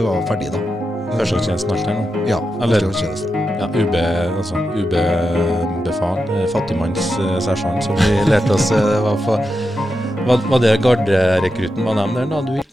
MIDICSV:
0, 0, Header, 1, 7, 480
1, 0, Start_track
1, 0, Tempo, 535714
1, 1195, Time_signature, 3, 2, 24, 8
1, 11306, End_track
2, 0, Start_track
2, 0, Title_t, "Flute"
2, 0, Program_c, 0, 73
2, 1196, Note_on_c, 0, 87, 56
2, 1250, Note_off_c, 0, 87, 0
2, 2632, Note_on_c, 0, 87, 56
2, 2685, Note_off_c, 0, 87, 0
2, 4076, Note_on_c, 0, 87, 62
2, 4129, Note_off_c, 0, 87, 0
2, 5515, Note_on_c, 0, 77, 67
2, 5569, Note_off_c, 0, 77, 0
2, 6954, Note_on_c, 0, 77, 68
2, 7008, Note_off_c, 0, 77, 0
2, 8397, Note_on_c, 0, 77, 59
2, 8451, Note_off_c, 0, 77, 0
2, 8753, Note_on_c, 0, 84, 64
2, 8807, Note_off_c, 0, 84, 0
2, 9833, Note_on_c, 0, 77, 54
2, 9887, Note_off_c, 0, 77, 0
2, 10193, Note_on_c, 0, 84, 55
2, 10247, Note_off_c, 0, 84, 0
2, 11274, Note_on_c, 0, 80, 64
2, 11306, Note_off_c, 0, 80, 0
2, 11306, End_track
3, 0, Start_track
3, 0, Title_t, "Marimba"
3, 0, Program_c, 1, 12
3, 2, Note_on_c, 1, 68, 59
3, 117, Note_on_c, 1, 78, 76
3, 154, Note_off_c, 1, 68, 0
3, 239, Note_on_c, 1, 75, 57
3, 272, Note_off_c, 1, 78, 0
3, 393, Note_off_c, 1, 75, 0
3, 473, Note_on_c, 1, 68, 63
3, 599, Note_on_c, 1, 78, 56
3, 631, Note_off_c, 1, 68, 0
3, 720, Note_on_c, 1, 80, 51
3, 753, Note_off_c, 1, 78, 0
3, 873, Note_off_c, 1, 80, 0
3, 966, Note_on_c, 1, 75, 56
3, 1115, Note_off_c, 1, 75, 0
3, 1201, Note_on_c, 1, 75, 60
3, 1354, Note_off_c, 1, 75, 0
3, 1438, Note_on_c, 1, 68, 60
3, 1556, Note_on_c, 1, 78, 72
3, 1592, Note_off_c, 1, 68, 0
3, 1676, Note_on_c, 1, 75, 56
3, 1712, Note_off_c, 1, 78, 0
3, 1832, Note_off_c, 1, 75, 0
3, 1918, Note_on_c, 1, 68, 70
3, 2036, Note_on_c, 1, 78, 65
3, 2073, Note_off_c, 1, 68, 0
3, 2164, Note_on_c, 1, 80, 62
3, 2192, Note_off_c, 1, 78, 0
3, 2315, Note_off_c, 1, 80, 0
3, 2393, Note_on_c, 1, 75, 62
3, 2551, Note_off_c, 1, 75, 0
3, 2633, Note_on_c, 1, 75, 70
3, 2791, Note_off_c, 1, 75, 0
3, 2875, Note_on_c, 1, 68, 64
3, 2993, Note_on_c, 1, 78, 80
3, 3031, Note_off_c, 1, 68, 0
3, 3111, Note_on_c, 1, 75, 60
3, 3151, Note_off_c, 1, 78, 0
3, 3270, Note_off_c, 1, 75, 0
3, 3350, Note_on_c, 1, 68, 80
3, 3474, Note_on_c, 1, 78, 64
3, 3510, Note_off_c, 1, 68, 0
3, 3594, Note_on_c, 1, 80, 63
3, 3631, Note_off_c, 1, 78, 0
3, 3751, Note_off_c, 1, 80, 0
3, 3842, Note_on_c, 1, 75, 62
3, 3994, Note_off_c, 1, 75, 0
3, 4076, Note_on_c, 1, 75, 80
3, 4232, Note_off_c, 1, 75, 0
3, 4317, Note_on_c, 1, 68, 66
3, 4439, Note_on_c, 1, 78, 83
3, 4472, Note_off_c, 1, 68, 0
3, 4558, Note_on_c, 1, 75, 62
3, 4593, Note_off_c, 1, 78, 0
3, 4713, Note_off_c, 1, 75, 0
3, 4795, Note_on_c, 1, 68, 78
3, 4918, Note_on_c, 1, 78, 69
3, 4952, Note_off_c, 1, 68, 0
3, 5039, Note_on_c, 1, 80, 64
3, 5072, Note_off_c, 1, 78, 0
3, 5193, Note_off_c, 1, 80, 0
3, 5280, Note_on_c, 1, 75, 66
3, 5433, Note_off_c, 1, 75, 0
3, 5517, Note_on_c, 1, 73, 80
3, 5672, Note_off_c, 1, 73, 0
3, 5759, Note_on_c, 1, 70, 67
3, 5879, Note_on_c, 1, 82, 82
3, 5913, Note_off_c, 1, 70, 0
3, 6000, Note_on_c, 1, 73, 68
3, 6033, Note_off_c, 1, 82, 0
3, 6153, Note_off_c, 1, 73, 0
3, 6230, Note_on_c, 1, 70, 79
3, 6355, Note_on_c, 1, 82, 74
3, 6390, Note_off_c, 1, 70, 0
3, 6473, Note_on_c, 1, 84, 68
3, 6512, Note_off_c, 1, 82, 0
3, 6631, Note_off_c, 1, 84, 0
3, 6715, Note_on_c, 1, 73, 70
3, 6836, Note_on_c, 1, 77, 73
3, 6872, Note_off_c, 1, 73, 0
3, 6957, Note_on_c, 1, 73, 81
3, 6992, Note_off_c, 1, 77, 0
3, 7112, Note_off_c, 1, 73, 0
3, 7197, Note_on_c, 1, 70, 70
3, 7320, Note_on_c, 1, 82, 86
3, 7352, Note_off_c, 1, 70, 0
3, 7438, Note_on_c, 1, 73, 68
3, 7473, Note_off_c, 1, 82, 0
3, 7593, Note_off_c, 1, 73, 0
3, 7679, Note_on_c, 1, 70, 71
3, 7797, Note_on_c, 1, 82, 69
3, 7833, Note_off_c, 1, 70, 0
3, 7913, Note_on_c, 1, 84, 65
3, 7952, Note_off_c, 1, 82, 0
3, 8071, Note_off_c, 1, 84, 0
3, 8154, Note_on_c, 1, 73, 59
3, 8276, Note_on_c, 1, 77, 68
3, 8311, Note_off_c, 1, 73, 0
3, 8394, Note_on_c, 1, 73, 69
3, 8432, Note_off_c, 1, 77, 0
3, 8551, Note_off_c, 1, 73, 0
3, 8633, Note_on_c, 1, 70, 60
3, 8758, Note_on_c, 1, 82, 79
3, 8791, Note_off_c, 1, 70, 0
3, 8875, Note_on_c, 1, 73, 60
3, 8913, Note_off_c, 1, 82, 0
3, 9031, Note_off_c, 1, 73, 0
3, 9113, Note_on_c, 1, 70, 64
3, 9233, Note_on_c, 1, 82, 65
3, 9271, Note_off_c, 1, 70, 0
3, 9353, Note_on_c, 1, 84, 61
3, 9391, Note_off_c, 1, 82, 0
3, 9511, Note_off_c, 1, 84, 0
3, 9594, Note_on_c, 1, 73, 64
3, 9718, Note_on_c, 1, 77, 60
3, 9751, Note_off_c, 1, 73, 0
3, 9837, Note_on_c, 1, 73, 61
3, 9872, Note_off_c, 1, 77, 0
3, 9992, Note_off_c, 1, 73, 0
3, 10082, Note_on_c, 1, 70, 56
3, 10196, Note_on_c, 1, 82, 76
3, 10234, Note_off_c, 1, 70, 0
3, 10320, Note_on_c, 1, 73, 56
3, 10352, Note_off_c, 1, 82, 0
3, 10473, Note_off_c, 1, 73, 0
3, 10556, Note_on_c, 1, 70, 67
3, 10677, Note_on_c, 1, 82, 56
3, 10712, Note_off_c, 1, 70, 0
3, 10798, Note_on_c, 1, 84, 54
3, 10832, Note_off_c, 1, 82, 0
3, 10953, Note_off_c, 1, 84, 0
3, 11039, Note_on_c, 1, 73, 59
3, 11154, Note_on_c, 1, 77, 56
3, 11193, Note_off_c, 1, 73, 0
3, 11271, Note_on_c, 1, 72, 68
3, 11306, Note_off_c, 1, 72, 0
3, 11306, Note_off_c, 1, 77, 0
3, 11306, End_track
4, 0, Start_track
4, 0, Title_t, "Grand piano"
4, 0, Program_c, 2, 0
4, 359, Note_on_c, 2, 60, 52
4, 480, Note_on_c, 2, 63, 55
4, 513, Note_off_c, 2, 60, 0
4, 633, Note_off_c, 2, 63, 0
4, 719, Note_on_c, 2, 60, 60
4, 835, Note_on_c, 2, 65, 59
4, 873, Note_off_c, 2, 60, 0
4, 958, Note_on_c, 2, 63, 72
4, 991, Note_off_c, 2, 65, 0
4, 1112, Note_off_c, 2, 63, 0
4, 1315, Note_on_c, 2, 66, 68
4, 1471, Note_off_c, 2, 66, 0
4, 1794, Note_on_c, 2, 60, 56
4, 1915, Note_on_c, 2, 63, 57
4, 1951, Note_off_c, 2, 60, 0
4, 2072, Note_off_c, 2, 63, 0
4, 2158, Note_on_c, 2, 60, 62
4, 2275, Note_on_c, 2, 65, 59
4, 2312, Note_off_c, 2, 60, 0
4, 2397, Note_on_c, 2, 63, 71
4, 2432, Note_off_c, 2, 65, 0
4, 2552, Note_off_c, 2, 63, 0
4, 2753, Note_on_c, 2, 66, 71
4, 2911, Note_off_c, 2, 66, 0
4, 3231, Note_on_c, 2, 60, 61
4, 3352, Note_on_c, 2, 63, 64
4, 3390, Note_off_c, 2, 60, 0
4, 3510, Note_off_c, 2, 63, 0
4, 3590, Note_on_c, 2, 60, 62
4, 3714, Note_on_c, 2, 65, 65
4, 3750, Note_off_c, 2, 60, 0
4, 3832, Note_on_c, 2, 63, 78
4, 3871, Note_off_c, 2, 65, 0
4, 3991, Note_off_c, 2, 63, 0
4, 4192, Note_on_c, 2, 66, 77
4, 4350, Note_off_c, 2, 66, 0
4, 4674, Note_on_c, 2, 60, 70
4, 4794, Note_on_c, 2, 63, 67
4, 4831, Note_off_c, 2, 60, 0
4, 4951, Note_off_c, 2, 63, 0
4, 5035, Note_on_c, 2, 60, 70
4, 5157, Note_on_c, 2, 65, 70
4, 5192, Note_off_c, 2, 60, 0
4, 5273, Note_on_c, 2, 63, 85
4, 5312, Note_off_c, 2, 65, 0
4, 5431, Note_off_c, 2, 63, 0
4, 5633, Note_on_c, 2, 70, 87
4, 5791, Note_off_c, 2, 70, 0
4, 6116, Note_on_c, 2, 60, 70
4, 6236, Note_on_c, 2, 61, 63
4, 6272, Note_off_c, 2, 60, 0
4, 6392, Note_off_c, 2, 61, 0
4, 6482, Note_on_c, 2, 60, 68
4, 6601, Note_on_c, 2, 65, 70
4, 6634, Note_off_c, 2, 60, 0
4, 6718, Note_on_c, 2, 61, 84
4, 6754, Note_off_c, 2, 65, 0
4, 6873, Note_off_c, 2, 61, 0
4, 7076, Note_on_c, 2, 70, 77
4, 7232, Note_off_c, 2, 70, 0
4, 7554, Note_on_c, 2, 60, 66
4, 7677, Note_on_c, 2, 61, 68
4, 7711, Note_off_c, 2, 60, 0
4, 7832, Note_off_c, 2, 61, 0
4, 7917, Note_on_c, 2, 60, 65
4, 8035, Note_on_c, 2, 65, 64
4, 8072, Note_off_c, 2, 60, 0
4, 8154, Note_on_c, 2, 61, 75
4, 8191, Note_off_c, 2, 65, 0
4, 8311, Note_off_c, 2, 61, 0
4, 8511, Note_on_c, 2, 70, 75
4, 8670, Note_off_c, 2, 70, 0
4, 8873, Note_on_c, 2, 73, 78
4, 8991, Note_on_c, 2, 60, 60
4, 9031, Note_off_c, 2, 73, 0
4, 9109, Note_on_c, 2, 61, 54
4, 9150, Note_off_c, 2, 60, 0
4, 9269, Note_off_c, 2, 61, 0
4, 9350, Note_on_c, 2, 60, 58
4, 9467, Note_on_c, 2, 65, 59
4, 9510, Note_off_c, 2, 60, 0
4, 9589, Note_on_c, 2, 61, 70
4, 9629, Note_off_c, 2, 65, 0
4, 9749, Note_off_c, 2, 61, 0
4, 9950, Note_on_c, 2, 70, 69
4, 10110, Note_off_c, 2, 70, 0
4, 10314, Note_on_c, 2, 73, 67
4, 10431, Note_on_c, 2, 60, 58
4, 10471, Note_off_c, 2, 73, 0
4, 10549, Note_on_c, 2, 61, 54
4, 10590, Note_off_c, 2, 60, 0
4, 10709, Note_off_c, 2, 61, 0
4, 10787, Note_on_c, 2, 60, 55
4, 10913, Note_on_c, 2, 65, 59
4, 10949, Note_off_c, 2, 60, 0
4, 11033, Note_on_c, 2, 61, 70
4, 11071, Note_off_c, 2, 65, 0
4, 11191, Note_off_c, 2, 61, 0
4, 11306, End_track
5, 0, Start_track
5, 0, Title_t, "Soprano saxophone"
5, 0, Program_c, 3, 64
5, 0, Note_on_c, 3, 60, 58
5, 2488, Note_off_c, 3, 60, 0
5, 5513, Note_on_c, 3, 61, 73
5, 8239, Note_off_c, 3, 61, 0
5, 11306, End_track
6, 0, Start_track
6, 0, Title_t, "Cello"
6, 0, Program_c, 4, 42
6, 114, Note_on_c, 4, 51, 66
6, 205, Note_off_c, 4, 51, 0
6, 232, Note_on_c, 4, 54, 51
6, 323, Note_off_c, 4, 54, 0
6, 476, Note_on_c, 4, 53, 73
6, 566, Note_off_c, 4, 53, 0
6, 593, Note_on_c, 4, 56, 58
6, 684, Note_off_c, 4, 56, 0
6, 1199, Note_on_c, 4, 51, 71
6, 1288, Note_off_c, 4, 51, 0
6, 1555, Note_on_c, 4, 51, 72
6, 1645, Note_off_c, 4, 51, 0
6, 1679, Note_on_c, 4, 54, 60
6, 1768, Note_off_c, 4, 54, 0
6, 1917, Note_on_c, 4, 53, 72
6, 2007, Note_off_c, 4, 53, 0
6, 2037, Note_on_c, 4, 56, 63
6, 2126, Note_off_c, 4, 56, 0
6, 2640, Note_on_c, 4, 51, 73
6, 2728, Note_off_c, 4, 51, 0
6, 2993, Note_on_c, 4, 51, 82
6, 3084, Note_off_c, 4, 51, 0
6, 3114, Note_on_c, 4, 54, 60
6, 3205, Note_off_c, 4, 54, 0
6, 3349, Note_on_c, 4, 53, 79
6, 3441, Note_off_c, 4, 53, 0
6, 3466, Note_on_c, 4, 56, 65
6, 3560, Note_off_c, 4, 56, 0
6, 4075, Note_on_c, 4, 51, 84
6, 4165, Note_off_c, 4, 51, 0
6, 4432, Note_on_c, 4, 51, 86
6, 4523, Note_off_c, 4, 51, 0
6, 4555, Note_on_c, 4, 54, 64
6, 4645, Note_off_c, 4, 54, 0
6, 4794, Note_on_c, 4, 53, 81
6, 4884, Note_off_c, 4, 53, 0
6, 4915, Note_on_c, 4, 56, 67
6, 5005, Note_off_c, 4, 56, 0
6, 5519, Note_on_c, 4, 49, 79
6, 5608, Note_off_c, 4, 49, 0
6, 5878, Note_on_c, 4, 49, 91
6, 5967, Note_off_c, 4, 49, 0
6, 5995, Note_on_c, 4, 58, 68
6, 6085, Note_off_c, 4, 58, 0
6, 6242, Note_on_c, 4, 53, 86
6, 6330, Note_off_c, 4, 53, 0
6, 6369, Note_on_c, 4, 60, 66
6, 6454, Note_off_c, 4, 60, 0
6, 6960, Note_on_c, 4, 49, 85
6, 7048, Note_off_c, 4, 49, 0
6, 7324, Note_on_c, 4, 49, 77
6, 7411, Note_off_c, 4, 49, 0
6, 7443, Note_on_c, 4, 58, 61
6, 7530, Note_off_c, 4, 58, 0
6, 7676, Note_on_c, 4, 53, 85
6, 7766, Note_off_c, 4, 53, 0
6, 7797, Note_on_c, 4, 60, 67
6, 7886, Note_off_c, 4, 60, 0
6, 8394, Note_on_c, 4, 49, 77
6, 8485, Note_off_c, 4, 49, 0
6, 8752, Note_on_c, 4, 49, 80
6, 8843, Note_off_c, 4, 49, 0
6, 8872, Note_on_c, 4, 58, 59
6, 8963, Note_off_c, 4, 58, 0
6, 9113, Note_on_c, 4, 53, 75
6, 9204, Note_off_c, 4, 53, 0
6, 9235, Note_on_c, 4, 60, 65
6, 9325, Note_off_c, 4, 60, 0
6, 9357, Note_on_c, 4, 53, 60
6, 9446, Note_off_c, 4, 53, 0
6, 9838, Note_on_c, 4, 49, 68
6, 9927, Note_off_c, 4, 49, 0
6, 10196, Note_on_c, 4, 49, 68
6, 10286, Note_off_c, 4, 49, 0
6, 10315, Note_on_c, 4, 58, 51
6, 10405, Note_off_c, 4, 58, 0
6, 10552, Note_on_c, 4, 53, 71
6, 10644, Note_off_c, 4, 53, 0
6, 10672, Note_on_c, 4, 60, 61
6, 10763, Note_off_c, 4, 60, 0
6, 10794, Note_on_c, 4, 53, 57
6, 10885, Note_off_c, 4, 53, 0
6, 11277, Note_on_c, 4, 49, 81
6, 11306, Note_off_c, 4, 49, 0
6, 11306, End_track
7, 0, Start_track
7, 0, Title_t, "Double bass"
7, 0, Program_c, 5, 43
7, 0, Note_on_c, 5, 44, 60
7, 5382, Note_off_c, 5, 44, 0
7, 5516, Note_on_c, 5, 44, 76
7, 11144, Note_off_c, 5, 44, 0
7, 11274, Note_on_c, 5, 44, 70
7, 11306, Note_off_c, 5, 44, 0
7, 11306, End_track
0, 0, End_of_file